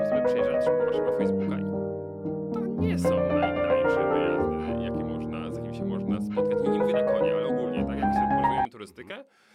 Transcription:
0.00 1.16 G#2 soft
0.00 0.65 D#3 soft
0.00 0.39 C#5 medium
0.00 0.10 D#5 medium
0.12 1.17 B3 soft
0.12 0.26 D#5 medium
0.25 0.39 B4 medium
0.39 0.52 C#5 medium
0.54 0.67 D#5 medium
0.66 1.19 D#3 soft
0.66 0.79 B4 medium
0.80 0.92 A#4 medium
0.93 1.19 D#4 soft
0.93 1.07 G#4 medium
1.07 1.21 B4 medium
1.19 2.74 G2 soft
1.19 2.21 A#4 medium
1.47 2.23 D#3 soft
1.73 2.75 G3 soft
2.25 2.76 D#3 soft
2.52 2.78 A#3 soft
2.78 4.34 F2 medium
3.05 3.82 D3 soft
3.05 3.19 C5 medium
3.17 3.28 D5 medium
3.30 4.10 D4 medium
3.30 3.43 D5 medium
3.42 3.57 F5 medium
3.56 3.71 D5 medium
3.70 3.84 C5 medium
3.84 4.37 D3 soft
3.84 3.97 A#4 medium
3.97 4.11 G4 medium
4.11 4.38 D4 soft
4.11 4.25 A4 medium
4.25 4.39 F4 medium
4.38 6.05 D#2 medium
4.38 5.46 G4 medium
4.67 5.49 A#2 soft
4.94 6.05 D#3 soft
5.51 6.07 A#2 soft
5.80 6.08 G3 soft
6.08 7.72 G#2 soft
6.37 7.19 D#3 soft
6.37 6.52 B4 medium
6.52 6.66 A#4 medium
6.66 7.73 G#3 soft
6.66 6.80 G#4 medium
6.80 6.93 B4 medium
6.94 7.08 D#5 medium
7.07 7.21 C#5 medium
7.21 7.74 D#3 soft
7.21 7.72 B4 medium
7.49 7.75 B3 soft
7.77 8.65 C#2 medium
8.02 8.65 G#2 soft
8.02 8.17 G5 medium
8.16 8.29 G#5 medium
8.30 8.65 C#3 soft
8.30 8.44 G#5 medium
8.44 8.57 A#5 medium
8.58 8.65 G5 medium

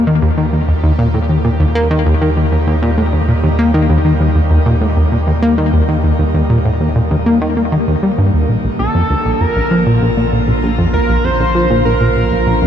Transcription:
0.00 8.46 D#2 medium
0.00 8.49 D#3 medium
0.00 8.49 G3 medium
0.00 12.67 A#3 medium
0.00 8.49 G4 medium
0.07 0.20 D#3 loud
0.22 0.31 D#2 loud
0.37 0.46 D#3 medium
0.53 0.61 D#2 medium
0.68 0.73 D#2 medium
0.83 0.92 D#2 loud
0.99 1.07 A#2 loud
1.14 1.19 A2 medium
1.29 1.38 D#2 medium
1.45 1.50 A#2 medium
1.60 1.65 D#2 loud
1.75 1.88 A#3 loud
1.91 2.03 D#3 loud
2.06 2.14 D#2 loud
2.21 2.30 D#3 medium
2.37 2.45 D#2 medium
2.52 2.57 D#2 medium
2.67 2.76 D#2 loud
2.82 2.91 A#2 loud
2.98 3.03 A2 medium
3.13 3.21 D#2 medium
3.28 3.33 A#2 medium
3.44 3.49 D#2 loud
3.59 3.72 A#3 medium
3.74 3.87 D#3 loud
3.90 3.98 D#2 loud
4.05 4.13 D#3 medium
4.20 4.29 D#2 medium
4.35 4.40 D#2 medium
4.50 4.59 D#2 loud
4.66 4.74 A#2 loud
4.81 4.86 A2 medium
4.97 5.05 D#2 medium
5.12 5.17 A#2 medium
5.27 5.32 D#2 loud
5.42 5.55 A#3 loud
5.58 5.71 D#3 loud
5.73 5.82 D#2 loud
5.89 5.97 D#3 medium
6.04 6.12 D#2 medium
6.19 6.24 D#2 medium
6.34 6.43 D#2 loud
6.50 6.58 A#2 loud
6.65 6.70 A2 medium
6.80 6.89 D#2 medium
6.96 7.01 A#2 medium
7.11 7.16 D#2 loud
7.26 7.39 A#3 loud
7.41 7.54 D#3 loud
7.57 7.62 A#3 medium
7.72 7.77 D#3 loud
7.88 7.96 D#2 loud
8.03 8.11 G3 medium
8.18 8.31 G2 loud
8.33 8.46 D#2 medium
8.49 8.57 A#1 medium
8.49 12.67 A#1 medium
8.49 12.67 D3 medium
8.64 8.69 A#1 medium
8.76 8.88 A#1 loud
8.76 12.67 F3 medium
8.76 9.42 A4 loud
8.95 9.03 F2 loud
9.10 9.15 D2 medium
9.10 12.67 F4 medium
9.25 9.34 A#1 medium
9.41 9.46 F2 medium
9.41 10.02 A#4 loud
9.56 9.61 A#1 loud
9.71 9.84 F3 medium
9.86 9.99 A#2 loud
10.02 10.10 A#1 loud
10.17 10.26 A#2 medium
10.32 10.41 A#1 medium
10.48 10.53 A#1 medium
10.63 10.72 A#1 loud
10.78 10.87 F2 loud
10.93 10.99 D2 medium
10.93 11.26 A#4 loud
11.09 11.17 A#1 medium
11.24 11.29 F2 medium
11.24 11.85 C5 loud
11.40 11.45 A#1 loud
11.55 11.68 F3 loud
11.70 11.83 A#2 loud
11.85 11.94 A#1 loud
11.85 12.67 A#4 loud
12.01 12.09 A#2 medium
12.16 12.25 A#1 medium
12.31 12.37 A#1 medium
12.47 12.55 A#1 loud
12.62 12.67 F2 loud

